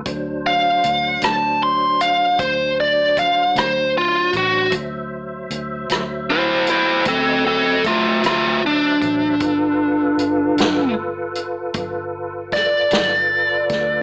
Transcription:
<<
  \new Staff \with { instrumentName = "Lead electric guitar" } { \time 12/8 \key d \mixolydian \tempo 4. = 51 r8 f''4 a''8 c'''8 f''8 c''8 d''8 f''8 c''8 f'8 fis'8 | r2 <e' c''>8 <e' c''>8 <c' a'>8 <c' a'>8 <a f'>8 <a f'>8 d'4~ | d'2 r2 d''2 | }
  \new Staff \with { instrumentName = "Tonewheel organ" } { \time 12/8 \key d \mixolydian <fis d' c''>1. | <fis c'' e''>1. | <f' a' b'>1. | }
  \new Staff \with { instrumentName = "Fingered electric bass" } { \clef bass \time 12/8 \key d \mixolydian d,4 d,8 d,4. d,4. d,4 a,,8 | d,4 d,8 d,4. d,4. d,4 a,,8 | g,,4 g,,8 g,,4. g,,4. g,,4 d,8 | }
  \new DrumStaff \with { instrumentName = "Drums" } \drummode { \time 12/8 <hh bd>4 hh8 <hh ss>4 hh8 <hh bd>4 <hh bd>8 <hh ss>4 <hh bd>8 | <hh bd>4 hh8 <hh ss>4 hh8 <hh bd>4 <hh bd>8 <hh ss>4 <hh bd>8 | <hh bd>4 hh8 <hh sn>4 hh8 <hh bd>4 <hh bd sn>8 <hh sn>4 <hh bd sn>8 | }
>>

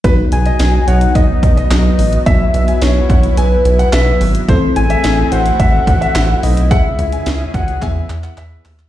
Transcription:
<<
  \new Staff \with { instrumentName = "Grand piano" } { \time 4/4 \key e \major \tempo 4 = 108 b'16 r8 dis''8 r16 cis''16 r16 dis''16 r8 dis''8 r8. | e''16 r8 gis''8 r16 fis''16 r16 gis''16 r8 fis''16 e''8. r16 | c''16 r8 e''8 r16 c''16 r16 e''16 r8 e''8 r8. | fis''16 r8 gis''8 r16 fis''16 r16 gis''16 r8 fis''16 e''8. r16 | }
  \new Staff \with { instrumentName = "Soft synth lead" } { \time 4/4 \key e \major r8 gis''4 fis''8 dis''4 dis''4 | e''4 cis''4 b'4. r8 | r8 gis''4 fis''2 dis''8 | e''4. fis''8 e''4. r8 | }
  \new Staff \with { instrumentName = "FM electric piano" } { \time 4/4 \key e \major <b dis' fis'>1 | <b e' fis'>1 | <c' e' a'>1 | <cis' e' gis'>2 <b e' gis'>2 | }
  \new Staff \with { instrumentName = "Analog synth pad" } { \time 4/4 \key e \major << { dis'1 | e'1 | e'1 | <cis gis'>2 <e b'>2 | } \\ { <fis b>1~ | <fis b>1 | <a c'>1 | cis'2 r2 | } >> }
  \new Staff \with { instrumentName = "Analog synth bass" } { \clef bass \time 4/4 \key e \major b,,8 b,,8 b,,8 b,,8 b,,8 b,,8 b,,8 a,,8 | b,,8 b,,8 b,,8 b,,8 b,,8 b,,8 b,,8 gis,,8 | a,,8 a,,8 a,,8 a,,8 a,,8 a,,8 a,,8 b,,8 | cis,8 cis,8 cis,8 cis,8 e,8 e,8 e,8 dis,8 | }
  \new DrumStaff \with { instrumentName = "Drums" } \drummode { \time 4/4 <hh bd>8 hh16 hh16 <hh sn>8 hh16 hh16 <hh bd>8 <hh bd>16 hh16 <hc hh sn>8 hho16 hh16 | <hh bd>8 hh16 hh16 <hh sn>8 <hh bd>16 hh16 hh8 hh16 hh16 <hc hh sn>8 hho16 hh16 | <hh bd>8 hh16 hh16 <hh sn>8 hh16 hh16 <hh bd>8 <hh bd>16 hh16 <hc hh sn>8 hho16 hh16 | <hh bd>8 hh16 hh16 <hh sn>8 <hh bd>16 hh16 <hc hh bd>8 <hc hh>16 <hc hh>16 <hc hh>8 <hc hho>16 <hc hh>16 | }
>>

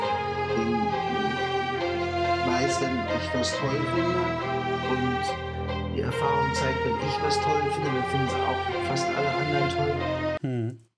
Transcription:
<<
  \new Staff \with { instrumentName = "Violin section" } { \time 4/4 \key f \minor \tempo 4 = 69 aes''4 g''4 f''4. ees''8 | e''4 g''4. r8 bes''4 | aes''4 g''4 f''4. ees''8 | }
  \new Staff \with { instrumentName = "Violin section" } { \time 4/4 \key f \minor c''8 c''8 c''8 c''8 c''8 c''8 c''8 c''8 | c''8 c''8 c''8 c''8 c''8 c''8 c''8 c''8 | c''8 c''8 c''8 c''8 c''8 c''8 c''8 c''8 | }
  \new Staff \with { instrumentName = "Cello section" } { \time 4/4 \key f \minor aes'4 g'4 f'4. ees'8 | e'4 g'4. r8 bes'4 | aes'4 g'4 f'4. ees'8 | }
  \new Staff \with { instrumentName = "Viola section" } { \time 4/4 \key f \minor aes'4 g'4 f'4. ees'8 | e'4 g'4. r8 bes'4 | aes'4 g'4 f'4. ees'8 | }
  \new Staff \with { instrumentName = "Double bass section" } { \clef bass \time 4/4 \key f \minor f,,4 f,,4 f,,4 f,,4 | e,,4 e,,4 e,,4 e,,4 | f,,4 f,,4 f,,4 f,,4 | }
>>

